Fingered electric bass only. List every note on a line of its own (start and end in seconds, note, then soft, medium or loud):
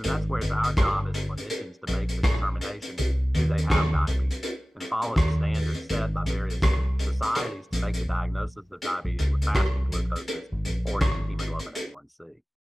0.05 0.40 G#1 loud
0.43 0.77 G1 medium
0.78 1.34 G1 medium
1.88 2.23 A#1 loud
2.24 2.59 A#1 medium
2.99 3.33 C2 loud
3.35 3.69 D#2 medium
3.71 3.92 D#2 loud
3.93 4.07 C#2 medium
4.08 4.29 C2 medium
5.17 5.73 D#2 loud
5.90 6.25 G#1 loud
6.26 6.61 A#1 medium
6.63 7.19 C2 loud
7.72 8.07 A#1 loud
8.09 8.44 A#1 medium
9.05 9.18 A#1 medium
9.20 9.54 C#2 medium
9.55 9.90 C2 medium
9.93 10.14 A#1 medium
10.52 10.65 G#1 medium
10.67 11.01 A#1 medium
11.02 11.58 G#1 medium